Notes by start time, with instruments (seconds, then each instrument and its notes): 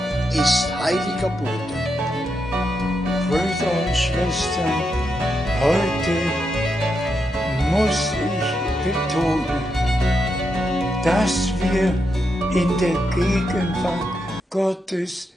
Already playing: steel-string acoustic guitar B3 D4 F#4, fiddle D5
0.11 upright bass B1, steel-string acoustic guitar B2
0.35 steel-string acoustic guitar F#3 B3 D4 F#4, mandolin B3 F#4 D5 F#5, fiddle F#5
0.63 steel-string acoustic guitar F#2, upright bass F#2, fiddle D5
0.77 fiddle E5
0.91 steel-string acoustic guitar F#3 B3 D4 F#4, mandolin B3 F#4 D5 F#5, fiddle F#5
1.05 steel-string acoustic guitar D4 F#4
1.18 upright bass A1, steel-string acoustic guitar A2
1.45 steel-string acoustic guitar E3 A3 C#4 E4, mandolin A3 E4 C#5 A5, fiddle A4
1.59 steel-string acoustic guitar C#4 E4, fiddle C#5
1.72 upright bass E1, steel-string acoustic guitar E2, fiddle E5
1.86 fiddle D5
1.98 steel-string acoustic guitar E3 A3 C#4 E4, mandolin A3 E4 C#5 A5, fiddle C#5
2.12 steel-string acoustic guitar C#4 E4, fiddle A4
2.25 upright bass B1, steel-string acoustic guitar B2, fiddle B4
2.51 steel-string acoustic guitar F#3 B3 D4 F#4, mandolin B3 F#4 D5 F#5
2.79 upright bass F#1, steel-string acoustic guitar F#2
3.05 steel-string acoustic guitar F#3 B3 D4 F#4, mandolin B3 F#4 D5 F#5, fiddle D5
3.32 steel-string acoustic guitar E2, upright bass E2, fiddle F#4 F#5
3.46 fiddle F#5
3.59 steel-string acoustic guitar E3 G#3 B3 F#4, mandolin B3 F#4 E5 G#5, fiddle D5
3.86 upright bass B1, steel-string acoustic guitar B2, fiddle E5
3.98 fiddle C#5
4.12 steel-string acoustic guitar E3 G#3 B3 F#4, mandolin B3 F#4 E5 G#5
4.26 fiddle B4
4.39 upright bass E2, steel-string acoustic guitar E2, fiddle G#4
4.51 fiddle A4
4.66 steel-string acoustic guitar E3 G#3 B3 F#4, mandolin B3 F#4 E5 G#5, fiddle B4
4.79 steel-string acoustic guitar B3 F#4, fiddle C#5
4.92 upright bass C#2, steel-string acoustic guitar B2, fiddle B4
5.19 upright bass B1, steel-string acoustic guitar E3 G#3 B3 F#4, mandolin B3 F#4 E5 G#5, fiddle D5
5.46 upright bass A1, steel-string acoustic guitar A2, fiddle G#4 E5
5.59 fiddle E5
5.72 steel-string acoustic guitar E3 A3 C#4 E4, mandolin A3 E4 C#5 A5, fiddle C#5
5.86 steel-string acoustic guitar C#4 E4
6.00 steel-string acoustic guitar E2, upright bass E2, fiddle E5
6.14 fiddle C#5
6.26 steel-string acoustic guitar E3 A3 C#4 E4, mandolin A3 E4 C#5 A5
6.40 fiddle B4
6.52 upright bass A1, steel-string acoustic guitar A2, fiddle C#5
6.65 fiddle E5
6.78 steel-string acoustic guitar E3 A3 C#4 E4, mandolin A3 E4 C#5 A5, fiddle D5
6.92 fiddle D5
7.05 upright bass B1, steel-string acoustic guitar E2, fiddle E5
7.32 upright bass C#2, steel-string acoustic guitar E3 A3 C#4 E4, mandolin A3 E4 C#5 A5, fiddle E5
7.59 upright bass D2, steel-string acoustic guitar D3, fiddle F#4 F#5
7.74 fiddle F#5
7.87 steel-string acoustic guitar D3 A3 D4 F#4, mandolin A3 F#4 D5 F#5, fiddle D5
8.13 upright bass A1, steel-string acoustic guitar A2, fiddle E5
8.28 fiddle C#5
8.40 steel-string acoustic guitar D3 A3 D4 F#4, mandolin A3 F#4 D5 F#5
8.53 fiddle B4
8.66 upright bass D2, steel-string acoustic guitar D3, fiddle G#4
8.79 fiddle A4
8.92 steel-string acoustic guitar D3 A3 D4 F#4, mandolin A3 F#4 D5 F#5, fiddle B4
9.05 steel-string acoustic guitar F#4, fiddle C#5
9.09 steel-string acoustic guitar D4
9.19 upright bass G#1, steel-string acoustic guitar D3, fiddle B4
9.45 upright bass A1, steel-string acoustic guitar C#3, mandolin A3 F#4 D5 F#5, fiddle D5
9.72 upright bass B1, steel-string acoustic guitar B2, fiddle F#4 F#5
9.86 fiddle F#5
10.00 steel-string acoustic guitar F#3 B3 C#4 F#4, mandolin B3 F#4 C#5 F#5, fiddle E5
10.27 upright bass F#1, steel-string acoustic guitar F#2, fiddle F#5
10.40 fiddle D5
10.52 steel-string acoustic guitar F#3 B3 C#4 F#4, mandolin B3 F#4 C#5 F#5, fiddle C#5
10.67 steel-string acoustic guitar C#4 F#4
10.81 upright bass B1, steel-string acoustic guitar B2, fiddle B4
11.06 steel-string acoustic guitar F#3 B3 C#4 F#4, mandolin B3 F#4 C#5 F#5
11.21 steel-string acoustic guitar C#4 F#4
11.34 upright bass F#1, steel-string acoustic guitar F#2
11.60 steel-string acoustic guitar F#3 B3 C#4 F#4, mandolin B3 F#4 C#5 F#5
11.73 steel-string acoustic guitar C#4 F#4
11.87 upright bass B1, steel-string acoustic guitar B2
12.13 steel-string acoustic guitar F#3 B3 D4 F#4
12.41 upright bass F#1, steel-string acoustic guitar F#2, mandolin D5
12.55 mandolin C#5
12.68 steel-string acoustic guitar F#3 B3 D4 F#4, mandolin A4
12.81 steel-string acoustic guitar D4 F#4, mandolin C#5
12.94 upright bass B1, steel-string acoustic guitar B2, mandolin D5
13.08 mandolin E5
13.21 steel-string acoustic guitar F#3 B3 D4 F#4, mandolin G#5
13.35 mandolin F5
13.48 upright bass F#1, steel-string acoustic guitar F#2, mandolin F#5
13.61 mandolin G#5
13.74 steel-string acoustic guitar F#3 B3 D4 F#4, mandolin A5
13.88 mandolin B5
14.01 upright bass A1, steel-string acoustic guitar A2, mandolin C#6
14.15 mandolin A5
14.28 steel-string acoustic guitar E3 A3 C#4 E4, mandolin G#5